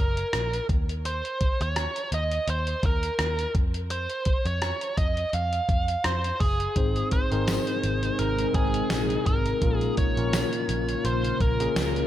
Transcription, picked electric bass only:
0.00 0.23 F#1 medium
0.34 0.59 A#1 medium
0.69 1.21 D#2 loud
1.61 1.86 D#2 medium
2.12 2.38 D#2 medium
2.48 2.73 D#2 loud
2.83 3.09 D#2 medium
3.19 3.45 D#2 medium
3.55 4.06 F2 medium
4.45 4.71 F2 medium
4.98 5.23 F2 medium
5.33 5.59 F2 medium
5.69 5.95 F2 medium
6.05 6.31 F2 medium
6.41 6.66 F#1 medium
6.76 7.02 G#1 medium
7.32 7.57 G#1 medium
7.84 8.09 G#1 medium
8.19 8.45 G#1 medium
8.55 8.80 G#1 medium
8.90 9.16 A#1 medium
9.26 9.52 G#1 medium
9.62 9.88 A#1 loud
10.17 10.43 A#1 medium
10.69 10.95 A#1 medium
11.04 11.30 A#1 medium
11.40 11.66 A#1 medium
11.76 12.02 C#2 medium

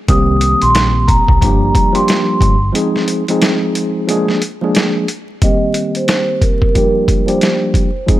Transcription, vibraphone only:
0.10 0.59 D#6 loud
0.62 1.06 C6 medium
1.08 1.38 A#5 medium
1.41 1.92 A#5 medium
1.95 2.71 C6 medium
5.43 5.93 D#5 loud
5.97 6.40 C5 medium
6.76 7.25 A#4 medium
7.27 8.04 C5 medium

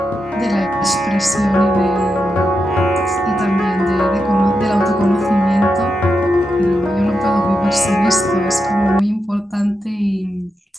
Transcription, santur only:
0.00 0.52 C#4 medium
0.00 1.61 F4 medium
0.00 1.34 G#4 medium
0.32 3.92 D#4 medium
0.52 0.73 C#4 medium
0.73 4.19 C#4 medium
1.35 1.95 G#4 medium
1.55 1.82 F#4 medium
1.76 2.43 F4 medium
1.96 2.29 G#4 medium
2.29 2.70 G#4 medium
2.37 2.73 F#4 medium
2.53 4.94 D#5 soft
2.53 2.80 F5 soft
2.60 5.14 C#5 soft
2.64 5.51 A#4 medium
2.64 5.38 B4 soft
2.70 3.39 F#4 medium
2.70 3.59 G#4 medium
2.78 3.45 F4 medium
3.39 3.86 F#4 medium
3.59 4.60 G#4 medium
3.80 3.94 F4 medium
3.94 4.86 F4 medium
3.99 6.85 D#4 medium
4.20 7.06 C#4 medium
4.61 5.20 G#4 medium
4.80 5.07 F#4 medium
5.01 5.68 F4 medium
5.21 7.87 G#4 medium
5.62 6.09 F#4 medium
6.03 6.10 F4 medium
6.11 6.17 F4 soft
6.18 6.26 F4 medium
6.26 6.33 F4 medium
6.34 6.41 F4 medium
6.42 6.48 F4 medium
6.49 8.13 F4 medium
6.85 8.99 D#4 medium
7.06 7.26 C#4 medium
7.26 8.99 C#4 medium
7.88 8.47 G#4 medium
8.07 8.34 F#4 medium
8.28 8.94 F4 medium
8.48 8.99 G#4 medium
8.88 8.99 F#4 medium

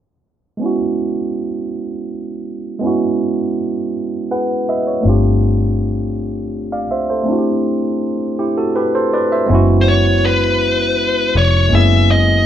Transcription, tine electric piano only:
0.57 2.77 G#3 soft
0.57 2.78 B3 soft
0.61 2.79 C#4 medium
0.61 2.80 E4 soft
0.66 2.81 F#4 medium
2.79 4.99 G#3 medium
2.79 5.00 B3 medium
2.83 5.01 C#4 medium
2.83 5.02 E4 soft
2.83 5.03 F#4 medium
4.31 4.66 G#4 soft
4.31 4.66 B4 medium
4.31 4.65 F#5 medium
4.69 4.86 B4 soft
4.69 4.86 D#5 medium
4.69 5.03 E5 medium
4.87 5.22 C#5 soft
5.01 7.21 A3 medium
5.01 7.22 C4 medium
5.05 7.23 D4 medium
5.05 7.24 F4 medium
5.09 7.25 G4 medium
6.72 6.90 D5 medium
6.72 6.89 F5 medium
6.91 7.08 C5 soft
6.91 7.08 E5 medium
7.10 7.45 A4 soft
7.10 7.44 C5 medium
7.24 9.43 A3 medium
7.24 9.44 C4 medium
7.28 9.45 D4 medium
7.28 8.37 E4 medium
7.32 7.36 F#4 medium
7.38 8.38 G4 medium
8.39 8.56 E4 soft
8.39 8.56 G4 medium
8.58 8.75 F#4 soft
8.58 8.74 A4 medium
8.76 8.93 G4 medium
8.76 8.93 B4 medium
8.95 9.12 A4 soft
8.95 9.12 C5 medium
9.14 9.31 B4 soft
9.14 9.30 D5 medium
9.32 9.67 C5 soft
9.32 9.66 E5 medium
9.46 11.66 G#3 medium
9.46 11.67 B3 medium
9.51 11.68 C#4 medium
9.51 11.69 E4 medium
9.51 11.70 F#4 medium
11.69 12.45 G#3 medium
11.69 11.77 A#3 soft
11.73 12.45 C#4 medium
11.73 12.45 E4 soft
11.77 12.45 B3 soft
11.77 12.45 G#4 medium

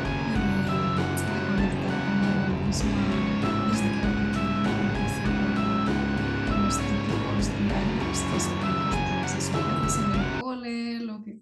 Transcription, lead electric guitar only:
0.05 0.35 G#5 loud
0.35 0.64 F#5 loud
0.69 0.99 E5 loud
0.98 1.59 F#5 loud
1.59 1.68 A5 loud
1.90 2.47 F#5 medium
3.11 3.43 C#5 medium
3.43 3.74 E5 loud
3.74 4.04 G#5 loud
4.04 4.35 F#5 medium
4.36 4.66 E5 medium
4.65 4.95 F#5 medium
4.95 5.26 G#5 loud
5.26 5.57 F#5 loud
5.57 5.88 E5 loud
5.87 6.50 F#5 loud
6.51 6.79 E5 medium
6.79 7.36 C#5 medium
8.02 8.63 C#5 loud
8.63 8.94 E5 loud
8.92 9.23 G#5 loud
9.24 9.32 F#5 medium
9.54 10.16 E5 loud
10.13 10.41 F#5 medium

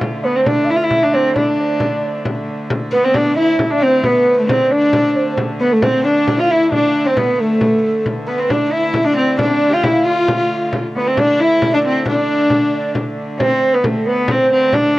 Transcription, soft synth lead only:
0.23 0.34 B4 medium
0.35 0.47 C5 medium
0.46 0.66 D5 medium
0.64 0.81 E5 medium
0.64 0.69 F5 medium
0.82 1.15 E5 medium
1.13 1.35 C5 medium
1.35 2.21 D5 medium
2.93 3.03 B4 medium
3.03 3.16 C5 medium
3.14 3.38 D5 medium
3.36 3.83 E5 medium
3.81 4.03 C5 medium
4.04 4.50 B4 medium
4.48 4.73 C5 medium
4.71 5.10 D5 medium
5.10 5.17 D5 soft
5.15 5.38 C5 medium
5.60 5.73 B4 medium
5.72 5.83 A4 medium
5.82 6.05 C5 medium
6.04 6.40 D5 medium
6.39 6.51 F5 medium
6.50 6.71 E5 medium
6.72 7.07 D5 medium
7.05 7.16 C5 medium
7.16 7.40 B4 medium
7.39 8.06 A4 medium
8.27 8.52 B4 medium
8.51 8.73 D5 medium
8.72 9.07 E5 medium
9.06 9.39 D5 medium
9.40 9.74 D5 medium
9.73 10.06 F5 medium
10.06 10.69 F5 medium
10.96 11.09 B4 medium
11.07 11.20 C5 medium
11.19 11.43 D5 medium
11.41 11.75 E5 medium
11.73 12.06 D5 medium
12.06 12.91 D5 medium
13.39 13.74 C5 medium
13.72 13.85 B4 medium
13.84 14.07 A4 medium
14.06 14.31 B4 medium
14.29 14.50 C5 medium
14.51 14.74 C5 medium
14.73 14.99 D5 medium

